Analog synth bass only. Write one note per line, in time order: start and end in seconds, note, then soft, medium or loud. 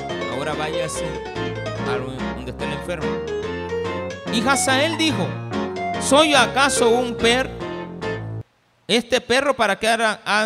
0.10 0.50 F2 medium
0.51 0.92 D#2 loud
0.93 1.17 C2 medium
1.18 1.27 C2 soft
1.34 1.75 A1 medium
1.76 2.17 A#1 medium
2.18 2.58 C2 medium
2.59 3.00 C#2 medium
3.01 3.41 D#2 loud
3.42 3.83 F2 medium
3.84 4.09 F#2 medium
4.10 4.18 F#2 soft
4.26 4.66 F2 medium
4.67 5.08 A2 loud
5.09 5.50 A#2 medium
5.51 5.92 F#2 loud
5.93 6.17 F2 medium
6.19 6.27 F2 soft
6.34 6.75 C#2 medium
6.76 7.17 C2 loud
7.18 7.58 A#1 loud
7.59 8.00 F1 medium
8.01 8.41 A1 loud